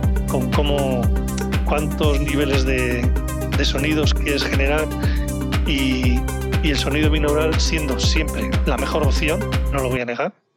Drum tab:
CC |----------------|x---------------|----------------|----------------|
HH |--o---o---o---o-|--o---o---o---o-|--o---o---o---o-|--o---o---o---o-|
SH |xxxxxxxxxxxxxxxx|xxxxxxxxxxxxxxxx|xxxxxxxxxxxxxxxx|xxxxxxxxxxxxxxxx|
CP |----x-------x---|----x-------x---|---xx-------x---|----x-------x---|
SD |-r--r-r--r-r--r-|--r-r--r-r--r-r-|-r-r--r-r--r-r--|r-r--r-r--r-r--r|
BD |o---o---o---o---|o---o---o---o---|o---o---o---o---|o---o---o---o---|

CC |----------------|
HH |--o---o---o---o-|
SH |xxxxxxxxxxxxxxxx|
CP |----x-------x---|
SD |-r--r-r--r-r--r-|
BD |o---o---o---o---|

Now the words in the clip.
con cómo, cuántos niveles de, de sonidos quieres generar y, y el sonido binaural siendo siempre la mejor opción, no lo voy a negar,